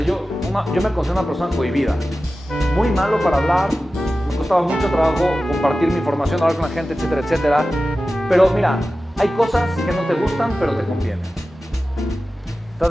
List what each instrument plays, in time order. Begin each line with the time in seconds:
0.06 upright bass G1, brush sweep, snare
0.30 grand piano G3 B3 D4 F#4 A4
0.42 upright bass A1, snare, hi-hat pedal
0.66 grand piano G3 B3 D4 F#4 A4, snare
0.78 upright bass B1, snare, hi-hat pedal
1.03 snare
1.14 upright bass G2, grand piano F3 B3 D4 E4 A4, brush sweep, snare
1.38 muted upright bass stroke
1.51 upright bass E2, grand piano B3 D4 E4 F4 A4, snare, hi-hat pedal
1.76 snare
1.88 upright bass D2, snare
2.00 snare
2.11 snare
2.23 upright bass C2, brush sweep, kick, snare, crash
2.50 baritone saxophone D3, trumpet B4
2.60 upright bass B1, snare, hi-hat pedal
2.83 grand piano G3 C4 D4 E4 B4, snare
2.92 upright bass D2, baritone saxophone D3, trumpet B4, snare, hi-hat pedal
2.99 baritone saxophone E3, trumpet C5
3.20 grand piano G3 C#4 D#4 F4 C5, snare
3.33 upright bass D#2, baritone saxophone C#3, trumpet A#4, brush sweep, snare
3.57 snare
3.69 upright bass C#2, snare, hi-hat pedal
3.93 baritone saxophone A#2, grand piano G3 C#4 D#4 F4 A#4, trumpet G4, kick, crash
4.06 upright bass C2, hi-hat pedal
4.30 grand piano F3 C4 D4 E4 A4, snare
4.43 upright bass D2, brush sweep, snare
4.67 baritone saxophone C3, snare
4.72 trumpet A4
4.80 upright bass B1, snare, hi-hat pedal
5.03 snare
5.16 upright bass C2, baritone saxophone D3, snare, hi-hat pedal
5.20 trumpet B4
5.41 baritone saxophone B2, trumpet G#4
5.52 upright bass E2, grand piano G#3 B3 D4 E4 G#4, brush sweep, snare
5.89 upright bass G#2, snare
6.25 upright bass G2, grand piano G3 B3 D4 F4 A4, hi-hat pedal
6.38 high tom
6.49 snare
6.61 upright bass C2, grand piano G3 B3 D4 E4, brush sweep, kick, snare, crash
6.97 upright bass B1, baritone saxophone B2, trumpet G4, snare, hi-hat pedal
7.22 baritone saxophone C3, trumpet A4, snare
7.34 upright bass C2, baritone saxophone D3, trumpet B4, snare, hi-hat pedal
7.57 baritone saxophone E3, grand piano G#3 C4 D4 G4, trumpet C5, muted upright bass stroke, snare
7.71 upright bass A#1, baritone saxophone D3, trumpet A#4, brush sweep, snare
7.94 baritone saxophone C3, trumpet G#4, kick
8.07 upright bass G#1, baritone saxophone A#2, snare, hi-hat pedal
8.11 trumpet G4
8.31 baritone saxophone G#2, trumpet F4, snare
8.43 upright bass A#1, snare
8.68 grand piano A3 D4 F4 G4
8.81 upright bass D#2, brush sweep, snare
9.16 upright bass D2, baritone saxophone A#2, trumpet G4, snare, hi-hat pedal
9.41 baritone saxophone C3, trumpet A4, snare
9.53 upright bass F2, baritone saxophone D3, trumpet A#4, snare, hi-hat pedal
9.76 baritone saxophone D#3, grand piano A#3 C#4 E4 G4, trumpet C5, snare
9.88 upright bass C3, baritone saxophone E3, trumpet C#5, brush sweep, snare
10.10 baritone saxophone C#3, trumpet A#4
10.26 upright bass G#2, snare, hi-hat pedal
10.49 baritone saxophone A#2, trumpet G4, kick, ride
10.63 upright bass G2
10.87 grand piano G#3 C4 D#4 G4
11.00 upright bass F2, brush sweep, snare
11.24 snare
11.36 upright bass D#2, snare, hi-hat pedal
11.61 snare
11.72 upright bass C2, snare, hi-hat pedal
11.96 grand piano A3 B3 E4 F4, snare
12.09 upright bass G1, brush sweep, snare
12.46 upright bass A1, snare
12.83 upright bass B1, snare, hi-hat pedal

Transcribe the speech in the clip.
yo, yo me considero una persona cohibida. Muy malo para hablar. Me costaba mucho trabajo compartir mi información, hablar con la gente, etcétera, etcétera. Pero mira, hay cosas que no te gustan, pero te convienen. ¿Estás